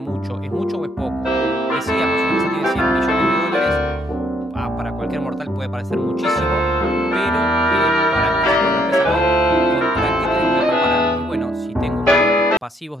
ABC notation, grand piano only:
X:1
M:4/4
L:1/8
Q:"Swing" 1/4=134
K:C
V:1 name="Grand piano"
G,,2 [G,_B,F] z C,,2 [B,CE] z | [K:F] [F,,A,]2 [F,G,A,E] z C,,2 [F,G,A,E] z | D,,2 [^F,^A,CD] z ^A,,,2 [F,A,CD] z | G,,2 [F,G,A,B,C] z D,,2 [F,G,A,B,C] z |
E,,2 [E,G,D] z A,,,2 [G,A,B,^C] z | D,,2 [F,CDE] z A,,,2 [F,CDE] z | E,,2 [^G,DE] z [=B,,,=B,,]2 [G,DE] z |]